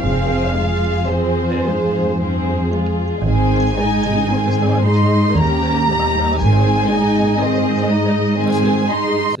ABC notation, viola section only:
X:1
M:3/4
L:1/8
Q:1/4=57
K:Ab
V:1 name="Viola section" clef=bass
[F,C] A, [F,C] A, [F,C] A, | [E,C] [A,E] [E,C] [A,E] [B,D] [G,B,] | [E,C] [A,E] [E,C] [A,E] [E,C] [A,E] |]